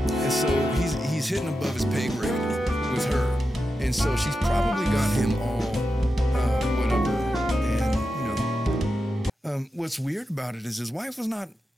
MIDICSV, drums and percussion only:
0, 0, Header, 1, 2, 480
1, 0, Start_track
1, 0, Tempo, 439239
1, 36, Time_signature, 4, 2, 24, 8
1, 10161, End_track
2, 0, Start_track
2, 0, Title_t, "Drums"
2, 518, Note_on_c, 9, 44, 68
2, 518, Note_on_c, 9, 51, 68
2, 627, Note_off_c, 9, 44, 0
2, 627, Note_off_c, 9, 51, 0
2, 833, Note_on_c, 9, 51, 44
2, 837, Note_on_c, 9, 36, 61
2, 942, Note_off_c, 9, 51, 0
2, 946, Note_off_c, 9, 36, 0
2, 997, Note_on_c, 9, 51, 57
2, 1106, Note_off_c, 9, 51, 0
2, 1474, Note_on_c, 9, 44, 58
2, 1474, Note_on_c, 9, 51, 66
2, 1583, Note_off_c, 9, 44, 0
2, 1583, Note_off_c, 9, 51, 0
2, 1791, Note_on_c, 9, 51, 52
2, 1794, Note_on_c, 9, 38, 69
2, 1900, Note_off_c, 9, 51, 0
2, 1903, Note_off_c, 9, 38, 0
2, 1954, Note_on_c, 9, 51, 63
2, 2064, Note_off_c, 9, 51, 0
2, 2119, Note_on_c, 9, 38, 32
2, 2228, Note_off_c, 9, 38, 0
2, 2269, Note_on_c, 9, 51, 42
2, 2277, Note_on_c, 9, 38, 46
2, 2378, Note_off_c, 9, 51, 0
2, 2386, Note_off_c, 9, 38, 0
2, 2435, Note_on_c, 9, 44, 58
2, 2435, Note_on_c, 9, 51, 75
2, 2544, Note_off_c, 9, 44, 0
2, 2544, Note_off_c, 9, 51, 0
2, 2911, Note_on_c, 9, 51, 69
2, 3020, Note_off_c, 9, 51, 0
2, 3074, Note_on_c, 9, 38, 28
2, 3184, Note_off_c, 9, 38, 0
2, 3232, Note_on_c, 9, 51, 48
2, 3245, Note_on_c, 9, 38, 48
2, 3341, Note_off_c, 9, 51, 0
2, 3354, Note_off_c, 9, 38, 0
2, 3401, Note_on_c, 9, 44, 57
2, 3401, Note_on_c, 9, 51, 72
2, 3510, Note_off_c, 9, 44, 0
2, 3510, Note_off_c, 9, 51, 0
2, 3713, Note_on_c, 9, 51, 51
2, 3823, Note_off_c, 9, 51, 0
2, 3876, Note_on_c, 9, 51, 70
2, 3986, Note_off_c, 9, 51, 0
2, 4188, Note_on_c, 9, 36, 46
2, 4298, Note_off_c, 9, 36, 0
2, 4353, Note_on_c, 9, 44, 58
2, 4353, Note_on_c, 9, 51, 74
2, 4462, Note_off_c, 9, 44, 0
2, 4462, Note_off_c, 9, 51, 0
2, 4665, Note_on_c, 9, 51, 49
2, 4774, Note_off_c, 9, 51, 0
2, 4823, Note_on_c, 9, 51, 63
2, 4932, Note_off_c, 9, 51, 0
2, 5307, Note_on_c, 9, 44, 57
2, 5307, Note_on_c, 9, 51, 68
2, 5416, Note_off_c, 9, 44, 0
2, 5416, Note_off_c, 9, 51, 0
2, 5625, Note_on_c, 9, 51, 50
2, 5735, Note_off_c, 9, 51, 0
2, 5793, Note_on_c, 9, 51, 54
2, 5903, Note_off_c, 9, 51, 0
2, 6110, Note_on_c, 9, 38, 55
2, 6220, Note_off_c, 9, 38, 0
2, 6270, Note_on_c, 9, 44, 66
2, 6270, Note_on_c, 9, 51, 69
2, 6380, Note_off_c, 9, 44, 0
2, 6380, Note_off_c, 9, 51, 0
2, 6585, Note_on_c, 9, 36, 55
2, 6585, Note_on_c, 9, 51, 43
2, 6694, Note_off_c, 9, 36, 0
2, 6695, Note_off_c, 9, 51, 0
2, 6747, Note_on_c, 9, 51, 72
2, 6856, Note_off_c, 9, 51, 0
2, 7221, Note_on_c, 9, 44, 58
2, 7221, Note_on_c, 9, 51, 73
2, 7330, Note_off_c, 9, 44, 0
2, 7330, Note_off_c, 9, 51, 0
2, 7537, Note_on_c, 9, 51, 53
2, 7647, Note_off_c, 9, 51, 0
2, 7703, Note_on_c, 9, 51, 65
2, 7813, Note_off_c, 9, 51, 0
2, 8019, Note_on_c, 9, 38, 48
2, 8128, Note_off_c, 9, 38, 0
2, 8184, Note_on_c, 9, 44, 62
2, 8184, Note_on_c, 9, 51, 71
2, 8293, Note_off_c, 9, 44, 0
2, 8293, Note_off_c, 9, 51, 0
2, 8504, Note_on_c, 9, 51, 48
2, 8614, Note_off_c, 9, 51, 0
2, 8663, Note_on_c, 9, 51, 69
2, 8772, Note_off_c, 9, 51, 0
2, 9144, Note_on_c, 9, 44, 65
2, 9144, Note_on_c, 9, 51, 76
2, 9253, Note_off_c, 9, 44, 0
2, 9253, Note_off_c, 9, 51, 0
2, 9460, Note_on_c, 9, 51, 55
2, 9466, Note_on_c, 9, 36, 61
2, 9569, Note_off_c, 9, 51, 0
2, 9576, Note_off_c, 9, 36, 0
2, 9625, Note_on_c, 9, 51, 63
2, 9734, Note_off_c, 9, 51, 0
2, 10102, Note_on_c, 9, 44, 57
2, 10102, Note_on_c, 9, 51, 72
2, 10161, Note_off_c, 9, 44, 0
2, 10161, Note_off_c, 9, 51, 0
2, 10161, End_track
0, 0, End_of_file